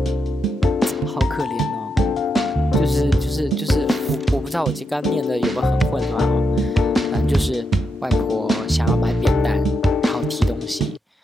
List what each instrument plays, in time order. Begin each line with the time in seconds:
Already playing: fingered electric bass C2, reed electric piano C4 D4 F4 G4 A4
0.06 closed hi-hat, muted conga
0.26 closed hi-hat
0.44 closed hi-hat, muted conga, high conga
0.62 reed electric piano C4 D4 F4 A4, muted fingered electric bass stroke, kick, closed hi-hat
0.82 snare, closed hi-hat, muted conga
1.02 low conga
1.21 reed electric piano A#5, kick, closed hi-hat, muted conga
1.40 reed electric piano A5, closed hi-hat
1.59 reed electric piano A5, closed hi-hat, high conga, low conga
1.96 reed electric piano C4 D4 F4 A4 G5, kick, closed hi-hat, muted conga, high conga
2.17 reed electric piano F5, closed hi-hat
2.35 reed electric piano F5, snare, closed hi-hat, high conga
2.56 fingered electric bass D2
2.72 fingered electric bass C2, reed electric piano C4 D4 F#4 A4 D5, closed hi-hat, high conga, low conga
2.92 closed hi-hat
3.12 kick, closed hi-hat, muted conga
3.51 closed hi-hat, high conga
3.68 reed electric piano C4 D4 F#4 A4, muted fingered electric bass stroke, kick, closed hi-hat
3.89 snare, closed hi-hat, muted conga
4.08 low conga
4.27 kick, closed hi-hat, muted conga
4.46 closed hi-hat
4.66 closed hi-hat, high conga, low conga
5.02 reed electric piano C4 D4 F#4 A4, closed hi-hat, high conga
5.23 closed hi-hat
5.42 snare, closed hi-hat, high conga
5.62 fingered electric bass C2, reed electric piano C5 F#5
5.80 fingered electric bass A#1, reed electric piano A4 D5, kick, closed hi-hat, high conga, low conga
5.99 reed electric piano D4 A4, snare, closed hi-hat
6.18 fingered electric bass C2, reed electric piano A#3 D4 F4 A4, closed hi-hat
6.58 closed hi-hat, high conga
6.76 reed electric piano A#3 D4 F4 A4, muted fingered electric bass stroke, kick, closed hi-hat
6.95 muted fingered electric bass stroke, snare, closed hi-hat
7.15 fingered electric bass D2, closed hi-hat, low conga
7.34 kick, closed hi-hat, muted conga
7.54 closed hi-hat
7.72 kick, closed hi-hat, muted conga, high conga, low conga
8.10 reed electric piano A#3 D4 F4 A4, kick, closed hi-hat, muted conga, high conga
8.30 closed hi-hat
8.49 snare, closed hi-hat, muted conga, high conga
8.70 fingered electric bass D#2
8.86 fingered electric bass A#1, reed electric piano A#3 D4 F4 A4, closed hi-hat, high conga, low conga
9.07 snare, closed hi-hat
9.25 fingered electric bass C2, reed electric piano D4 D#4 G4 A4, kick, closed hi-hat
9.65 closed hi-hat, high conga
9.83 reed electric piano D4 D#4 G4 A4, muted fingered electric bass stroke, kick, closed hi-hat
10.03 snare, closed hi-hat, muted conga
10.23 low conga
10.41 kick, closed hi-hat, muted conga
10.61 closed hi-hat
10.81 closed hi-hat, high conga, low conga